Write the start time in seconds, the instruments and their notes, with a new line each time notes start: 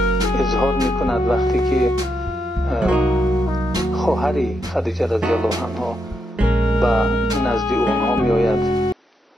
Already playing: upright bass F#1, hollow-body jazz guitar F#3 A#3 C#4, alto saxophone A#4
0.20 alto saxophone G#4, snare, hi-hat pedal
0.79 snare
1.07 upright bass C#2, brush sweep
1.12 alto saxophone F#4
1.97 snare, hi-hat pedal
2.02 alto saxophone F4
2.27 upright bass F2
2.56 upright bass C#2
2.82 upright bass C2, hollow-body jazz guitar F#3, brush sweep
2.87 hollow-body jazz guitar A#3, alto saxophone F#4
2.92 hollow-body jazz guitar D#4
3.47 alto saxophone D#4
3.74 upright bass D#2, alto saxophone F#4, snare, hi-hat pedal
4.62 upright bass F2, brush sweep, snare
5.22 hollow-body jazz guitar F3 A3 D#4 F#4
5.51 snare, hi-hat pedal
6.11 muted upright bass stroke
6.39 upright bass A#1, hollow-body jazz guitar G#3 C#4, brush sweep
6.43 alto saxophone A#4
7.30 alto saxophone G#4, snare, hi-hat pedal
7.87 hollow-body jazz guitar G#3 C#4
8.17 upright bass F1, alto saxophone F#4, brush sweep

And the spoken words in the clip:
اظهار می کند وقتی که خواهری خدیجه رضی الله عنها به نزد اونها می آید